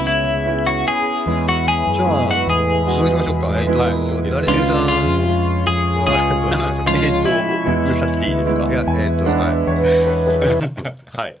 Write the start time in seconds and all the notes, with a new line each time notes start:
Already playing: C#2 C#3 B3 C#4 E4 F#4 G#4 C#5 E5 B5
0.07 E4
0.46 B3 C#4 E4
0.67 F#4
0.88 G#4
1.26 E2 E3 G#3 B3 E4 B4
1.49 F#4
1.68 G#4
1.87 F#2
2.06 G#3 B3 E4
2.31 F#4
2.46 E2 G#4
2.86 G#3 B3 F#4
3.27 E2
3.67 G#3 B3 E4
4.47 C#2 C#3 G#3 C#4 D4 F4 G#4 C#5 G#5 C#6
4.55 F4
4.88 F4
5.07 F2
5.28 G#3 C#4 F4
5.67 F2 G#4
6.06 C#2 G#3 C#4 F4 G#4
6.86 F3 G#3 C#4 F4
7.25 E4
7.66 E2 E3 G#3 B3 E4 B4 E5 B5
8.26 D2
8.46 G#3 B3 E4
8.86 E2 G#5
9.25 G#3 B3 D4 F#5
9.47 E5
9.67 E2 C#5
10.07 B4
10.27 G#4 B4
10.47 E4 G#4